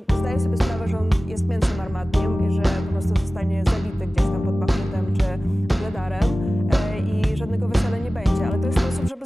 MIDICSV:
0, 0, Header, 1, 4, 480
1, 0, Start_track
1, 0, Tempo, 509771
1, 90, Time_signature, 4, 2, 24, 8
1, 8558, End_track
2, 0, Start_track
2, 0, Title_t, "Tine electric piano"
2, 0, Program_c, 0, 4
2, 79, Note_on_c, 0, 53, 63
2, 89, Note_on_c, 0, 56, 64
2, 98, Note_on_c, 0, 63, 57
2, 106, Note_on_c, 0, 67, 79
2, 245, Control_c, 0, 64, 127
2, 1970, Note_off_c, 0, 53, 0
2, 1976, Note_off_c, 0, 56, 0
2, 1980, Note_off_c, 0, 63, 0
2, 1984, Note_off_c, 0, 67, 0
2, 2004, Note_on_c, 0, 53, 62
2, 2014, Note_on_c, 0, 56, 67
2, 2025, Note_on_c, 0, 63, 61
2, 2033, Note_on_c, 0, 67, 72
2, 3893, Note_off_c, 0, 53, 0
2, 3898, Note_off_c, 0, 56, 0
2, 3903, Note_off_c, 0, 63, 0
2, 3908, Note_off_c, 0, 67, 0
2, 3923, Note_on_c, 0, 53, 65
2, 3934, Note_on_c, 0, 57, 51
2, 3945, Note_on_c, 0, 62, 63
2, 3947, Control_c, 0, 64, 0
2, 3953, Note_on_c, 0, 67, 73
2, 3991, Note_on_c, 0, 58, 59
2, 3996, Note_off_c, 0, 57, 0
2, 4138, Control_c, 0, 64, 127
2, 5812, Note_off_c, 0, 53, 0
2, 5823, Note_off_c, 0, 62, 0
2, 5827, Note_off_c, 0, 67, 0
2, 5835, Note_off_c, 0, 58, 0
2, 5838, Note_on_c, 0, 53, 62
2, 5846, Note_on_c, 0, 58, 68
2, 5856, Note_on_c, 0, 62, 58
2, 5868, Note_on_c, 0, 65, 66
2, 7728, Note_off_c, 0, 53, 0
2, 7732, Note_off_c, 0, 58, 0
2, 7737, Note_off_c, 0, 62, 0
2, 7743, Note_off_c, 0, 65, 0
2, 7767, Note_on_c, 0, 53, 70
2, 7776, Note_on_c, 0, 56, 61
2, 7786, Control_c, 0, 64, 0
2, 7786, Note_on_c, 0, 63, 62
2, 7795, Note_on_c, 0, 67, 81
2, 7947, Control_c, 0, 64, 127
2, 8558, Note_off_c, 0, 53, 0
2, 8558, Note_off_c, 0, 56, 0
2, 8558, Note_off_c, 0, 63, 0
2, 8558, Note_off_c, 0, 67, 0
2, 8558, End_track
3, 0, Start_track
3, 0, Title_t, "Fingered electric bass"
3, 0, Program_c, 1, 33
3, 89, Note_on_c, 1, 29, 87
3, 273, Note_off_c, 1, 29, 0
3, 330, Note_on_c, 1, 41, 90
3, 514, Note_off_c, 1, 41, 0
3, 567, Note_on_c, 1, 29, 82
3, 753, Note_off_c, 1, 29, 0
3, 806, Note_on_c, 1, 41, 75
3, 905, Note_off_c, 1, 41, 0
3, 936, Note_on_c, 1, 41, 83
3, 1051, Note_on_c, 1, 29, 84
3, 1065, Note_off_c, 1, 41, 0
3, 1235, Note_off_c, 1, 29, 0
3, 1293, Note_on_c, 1, 41, 73
3, 1476, Note_off_c, 1, 41, 0
3, 1536, Note_on_c, 1, 27, 82
3, 1719, Note_off_c, 1, 27, 0
3, 1772, Note_on_c, 1, 28, 81
3, 1956, Note_off_c, 1, 28, 0
3, 2015, Note_on_c, 1, 29, 92
3, 2198, Note_off_c, 1, 29, 0
3, 2256, Note_on_c, 1, 41, 87
3, 2439, Note_off_c, 1, 41, 0
3, 2492, Note_on_c, 1, 29, 81
3, 2676, Note_off_c, 1, 29, 0
3, 2734, Note_on_c, 1, 41, 80
3, 2832, Note_off_c, 1, 41, 0
3, 2866, Note_on_c, 1, 41, 85
3, 2951, Note_off_c, 1, 41, 0
3, 2974, Note_on_c, 1, 29, 91
3, 3158, Note_off_c, 1, 29, 0
3, 3216, Note_on_c, 1, 41, 87
3, 3399, Note_off_c, 1, 41, 0
3, 3456, Note_on_c, 1, 29, 86
3, 3639, Note_off_c, 1, 29, 0
3, 3701, Note_on_c, 1, 30, 86
3, 3882, Note_off_c, 1, 30, 0
3, 3933, Note_on_c, 1, 31, 84
3, 4118, Note_off_c, 1, 31, 0
3, 4176, Note_on_c, 1, 43, 79
3, 4359, Note_off_c, 1, 43, 0
3, 4412, Note_on_c, 1, 31, 89
3, 4597, Note_off_c, 1, 31, 0
3, 4657, Note_on_c, 1, 43, 81
3, 4754, Note_off_c, 1, 43, 0
3, 4782, Note_on_c, 1, 43, 92
3, 4869, Note_off_c, 1, 43, 0
3, 4892, Note_on_c, 1, 31, 96
3, 5127, Note_on_c, 1, 43, 85
3, 5141, Note_off_c, 1, 31, 0
3, 5314, Note_off_c, 1, 43, 0
3, 5373, Note_on_c, 1, 29, 73
3, 5558, Note_off_c, 1, 29, 0
3, 5617, Note_on_c, 1, 30, 79
3, 5800, Note_off_c, 1, 30, 0
3, 5854, Note_on_c, 1, 31, 87
3, 6038, Note_off_c, 1, 31, 0
3, 6096, Note_on_c, 1, 43, 87
3, 6279, Note_off_c, 1, 43, 0
3, 6330, Note_on_c, 1, 31, 99
3, 6516, Note_off_c, 1, 31, 0
3, 6577, Note_on_c, 1, 43, 79
3, 6674, Note_off_c, 1, 43, 0
3, 6702, Note_on_c, 1, 43, 90
3, 6788, Note_off_c, 1, 43, 0
3, 6814, Note_on_c, 1, 38, 71
3, 6998, Note_off_c, 1, 38, 0
3, 7060, Note_on_c, 1, 43, 76
3, 7241, Note_off_c, 1, 43, 0
3, 7296, Note_on_c, 1, 43, 92
3, 7479, Note_off_c, 1, 43, 0
3, 7536, Note_on_c, 1, 28, 79
3, 7719, Note_off_c, 1, 28, 0
3, 7774, Note_on_c, 1, 29, 89
3, 7957, Note_off_c, 1, 29, 0
3, 8017, Note_on_c, 1, 41, 86
3, 8199, Note_off_c, 1, 41, 0
3, 8253, Note_on_c, 1, 29, 82
3, 8437, Note_off_c, 1, 29, 0
3, 8499, Note_on_c, 1, 41, 83
3, 8558, Note_off_c, 1, 41, 0
3, 8558, End_track
4, 0, Start_track
4, 0, Title_t, "Drums"
4, 87, Note_on_c, 9, 42, 52
4, 89, Note_on_c, 9, 36, 81
4, 181, Note_off_c, 9, 42, 0
4, 183, Note_off_c, 9, 36, 0
4, 566, Note_on_c, 9, 36, 97
4, 571, Note_on_c, 9, 38, 102
4, 572, Note_on_c, 9, 42, 66
4, 660, Note_off_c, 9, 36, 0
4, 665, Note_off_c, 9, 38, 0
4, 666, Note_off_c, 9, 42, 0
4, 1051, Note_on_c, 9, 36, 104
4, 1051, Note_on_c, 9, 42, 57
4, 1145, Note_off_c, 9, 36, 0
4, 1145, Note_off_c, 9, 42, 0
4, 1520, Note_on_c, 9, 42, 56
4, 1526, Note_on_c, 9, 38, 81
4, 1533, Note_on_c, 9, 36, 102
4, 1614, Note_off_c, 9, 42, 0
4, 1620, Note_off_c, 9, 38, 0
4, 1627, Note_off_c, 9, 36, 0
4, 2009, Note_on_c, 9, 42, 51
4, 2013, Note_on_c, 9, 36, 86
4, 2103, Note_off_c, 9, 42, 0
4, 2108, Note_off_c, 9, 36, 0
4, 2490, Note_on_c, 9, 36, 96
4, 2496, Note_on_c, 9, 38, 100
4, 2497, Note_on_c, 9, 42, 57
4, 2585, Note_off_c, 9, 36, 0
4, 2590, Note_off_c, 9, 38, 0
4, 2591, Note_off_c, 9, 42, 0
4, 2973, Note_on_c, 9, 36, 102
4, 2973, Note_on_c, 9, 42, 58
4, 3067, Note_off_c, 9, 36, 0
4, 3067, Note_off_c, 9, 42, 0
4, 3443, Note_on_c, 9, 42, 59
4, 3450, Note_on_c, 9, 38, 79
4, 3456, Note_on_c, 9, 36, 105
4, 3537, Note_off_c, 9, 42, 0
4, 3544, Note_off_c, 9, 38, 0
4, 3550, Note_off_c, 9, 36, 0
4, 3934, Note_on_c, 9, 42, 55
4, 3935, Note_on_c, 9, 36, 91
4, 4028, Note_off_c, 9, 42, 0
4, 4029, Note_off_c, 9, 36, 0
4, 4411, Note_on_c, 9, 36, 97
4, 4413, Note_on_c, 9, 38, 100
4, 4414, Note_on_c, 9, 42, 60
4, 4505, Note_off_c, 9, 36, 0
4, 4507, Note_off_c, 9, 38, 0
4, 4508, Note_off_c, 9, 42, 0
4, 4890, Note_on_c, 9, 42, 58
4, 4892, Note_on_c, 9, 36, 96
4, 4984, Note_off_c, 9, 42, 0
4, 4987, Note_off_c, 9, 36, 0
4, 5362, Note_on_c, 9, 42, 58
4, 5368, Note_on_c, 9, 38, 85
4, 5374, Note_on_c, 9, 36, 92
4, 5456, Note_off_c, 9, 42, 0
4, 5462, Note_off_c, 9, 38, 0
4, 5469, Note_off_c, 9, 36, 0
4, 5852, Note_on_c, 9, 42, 59
4, 5854, Note_on_c, 9, 36, 83
4, 5946, Note_off_c, 9, 42, 0
4, 5948, Note_off_c, 9, 36, 0
4, 6331, Note_on_c, 9, 36, 96
4, 6333, Note_on_c, 9, 38, 100
4, 6335, Note_on_c, 9, 42, 58
4, 6425, Note_off_c, 9, 36, 0
4, 6428, Note_off_c, 9, 38, 0
4, 6429, Note_off_c, 9, 42, 0
4, 6813, Note_on_c, 9, 42, 53
4, 6814, Note_on_c, 9, 36, 102
4, 6907, Note_off_c, 9, 42, 0
4, 6908, Note_off_c, 9, 36, 0
4, 7287, Note_on_c, 9, 42, 58
4, 7293, Note_on_c, 9, 38, 83
4, 7295, Note_on_c, 9, 36, 102
4, 7381, Note_off_c, 9, 42, 0
4, 7387, Note_off_c, 9, 38, 0
4, 7390, Note_off_c, 9, 36, 0
4, 7775, Note_on_c, 9, 36, 85
4, 7777, Note_on_c, 9, 42, 54
4, 7870, Note_off_c, 9, 36, 0
4, 7871, Note_off_c, 9, 42, 0
4, 7905, Note_on_c, 9, 63, 67
4, 7999, Note_off_c, 9, 63, 0
4, 8016, Note_on_c, 9, 62, 35
4, 8110, Note_off_c, 9, 62, 0
4, 8143, Note_on_c, 9, 63, 74
4, 8237, Note_off_c, 9, 63, 0
4, 8251, Note_on_c, 9, 36, 94
4, 8257, Note_on_c, 9, 38, 96
4, 8257, Note_on_c, 9, 62, 32
4, 8258, Note_on_c, 9, 42, 58
4, 8345, Note_off_c, 9, 36, 0
4, 8351, Note_off_c, 9, 38, 0
4, 8351, Note_off_c, 9, 62, 0
4, 8353, Note_off_c, 9, 42, 0
4, 8493, Note_on_c, 9, 63, 56
4, 8493, Note_on_c, 9, 64, 65
4, 8558, Note_off_c, 9, 63, 0
4, 8558, Note_off_c, 9, 64, 0
4, 8558, End_track
0, 0, End_of_file